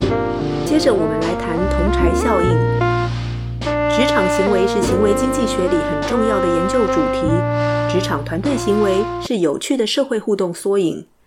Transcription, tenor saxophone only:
0.10 0.42 A#3 medium
0.40 0.68 D3 medium
0.66 1.00 F3 medium
0.98 1.29 A3 medium
1.28 1.59 A#3 medium
1.58 1.89 D4 medium
1.87 2.23 F4 medium
2.21 2.52 A4 medium
2.51 2.80 A#4 medium
2.81 3.05 F4 medium
3.66 4.49 D4 medium
4.47 4.85 A#3 medium
4.88 5.69 C4 medium
5.68 6.06 D4 medium
6.09 6.83 C4 medium
6.88 7.31 C4 medium
7.29 8.29 D4 medium
8.49 9.27 F4 medium

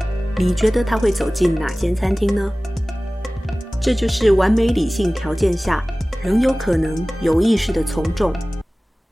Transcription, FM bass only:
0.00 0.34 G#1 medium
0.37 1.78 G#1 loud
1.81 3.57 A#1 medium
3.73 4.17 A#1 medium
4.21 5.61 A#1 medium
5.65 7.41 F1 medium
7.57 8.01 F1 medium
8.05 8.62 F1 loud

